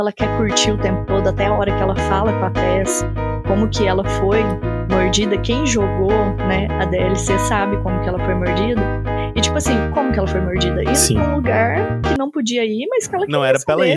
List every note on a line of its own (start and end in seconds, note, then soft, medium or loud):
0.20 0.47 G#1 loud
0.20 0.36 B3 loud
0.20 0.36 D#4 medium
0.20 0.37 G#4 loud
0.49 0.65 B3 loud
0.49 0.66 D#4 medium
0.49 0.67 G#4 loud
0.64 1.03 G#1 medium
0.78 0.95 B3 medium
0.78 0.96 D#4 medium
0.78 0.96 G#4 medium
1.08 1.60 G1 medium
1.08 1.24 B3 medium
1.08 1.25 D#4 medium
1.08 1.25 G#4 medium
1.37 1.54 B3 medium
1.37 1.54 D#4 medium
1.37 1.54 G#4 medium
1.67 1.93 G#1 medium
1.67 1.83 B3 medium
1.67 1.84 D#4 medium
1.67 1.84 G#4 medium
1.96 2.23 D#2 medium
1.96 2.12 B3 medium
1.96 2.13 D#4 medium
1.96 2.14 G#4 loud
2.25 2.52 G#2 medium
2.25 2.42 B3 medium
2.25 2.42 D#4 medium
2.25 2.43 A#4 medium
2.55 2.81 G#1 loud
2.55 2.72 B3 loud
2.55 2.72 D#4 loud
2.55 2.73 G#4 loud
2.85 3.01 B3 loud
2.85 3.01 D#4 medium
2.85 3.02 F4 loud
3.00 3.39 G#1 medium
3.16 3.31 B3 medium
3.16 3.32 D#4 medium
3.16 3.32 A#4 medium
3.44 3.96 G1 medium
3.44 3.60 B3 medium
3.44 3.61 D#4 medium
3.44 3.62 F4 medium
3.75 3.90 B3 medium
3.75 3.91 D#4 medium
3.75 3.91 A#4 medium
4.04 4.56 G#1 medium
4.04 4.20 B3 medium
4.04 4.20 D#4 medium
4.04 4.21 G#4 medium
4.32 4.48 B3 loud
4.32 4.49 D#4 medium
4.32 4.49 G#4 loud
4.62 4.89 A1 medium
4.62 4.78 B3 medium
4.62 4.79 D#4 medium
4.62 4.79 F4 medium
4.90 5.18 G#1 loud
4.90 5.07 B3 loud
4.90 5.08 D#4 loud
4.90 5.08 G#4 loud
5.21 5.37 B3 medium
5.21 5.38 D#4 medium
5.21 5.39 F4 medium
5.36 5.75 G#1 medium
5.50 5.66 B3 medium
5.50 5.67 D#4 medium
5.50 5.67 B4 medium
5.79 6.06 G1 medium
5.79 5.96 B3 medium
5.79 5.96 D#4 medium
5.79 5.97 G#4 medium
6.09 6.49 G#1 medium
6.09 6.26 B3 medium
6.09 6.26 D#4 medium
6.09 6.26 G#4 loud
6.38 6.55 B3 medium
6.38 6.55 D#4 medium
6.38 6.56 G#4 medium
6.54 6.93 D#2 medium
6.68 6.85 B3 medium
6.68 6.85 D#4 medium
6.68 6.85 G#4 medium
6.98 7.25 A1 medium
6.98 7.14 B3 medium
6.98 7.15 D#4 medium
6.98 7.16 G#4 medium
7.27 7.55 G#1 medium
7.27 7.44 B3 loud
7.27 7.45 D#4 medium
7.27 7.45 B4 loud
7.58 7.74 B3 medium
7.58 7.74 D#4 medium
7.58 7.74 B4 medium
7.73 8.12 G#1 medium
7.87 8.03 B3 medium
7.87 8.03 D#4 medium
7.87 8.04 G#4 medium
8.17 8.69 G1 medium
8.17 8.33 B3 medium
8.17 8.34 D#4 medium
8.17 8.34 G#4 medium
8.46 8.62 B3 medium
8.46 8.62 D#4 medium
8.46 8.63 G#4 loud
8.76 9.28 G#1 medium
8.76 8.92 B3 medium
8.76 8.92 D#4 medium
8.76 8.93 G4 medium
9.05 9.21 B3 medium
9.05 9.22 D#4 medium
9.05 9.22 G#4 medium
9.36 9.62 E2 medium
9.36 9.52 B3 medium
9.36 9.52 D#4 medium
9.36 9.52 G#4 medium
9.65 9.91 D#2 loud
9.65 9.81 A#3 loud
9.65 9.81 D#4 medium
9.65 9.82 G4 loud
9.94 10.10 A#3 medium
9.94 10.11 D#4 medium
9.94 10.12 G4 medium
10.11 10.49 D#2 medium
10.26 10.41 A#3 medium
10.26 10.41 D#4 medium
10.26 10.41 G4 medium
10.54 11.06 D2 medium
10.54 10.71 A#3 medium
10.54 10.71 D#4 medium
10.58 10.72 G4 medium
10.85 11.00 A#3 medium
10.85 11.01 D#4 medium
10.85 11.01 G4 loud
11.14 11.39 D#2 medium
11.14 11.30 A#3 medium
11.14 11.30 D#4 medium
11.14 11.31 A#4 medium
11.44 11.83 G2 medium
11.44 11.59 A#3 medium
11.44 11.60 D#4 medium
11.44 11.60 G4 medium
11.74 11.89 A#3 medium
11.74 11.90 D#4 medium
11.74 11.90 G4 medium
11.90 12.01 A#2 medium
12.02 12.16 D#2 medium
12.02 12.16 A#3 loud
12.02 12.16 D#4 medium
12.02 12.16 G4 loud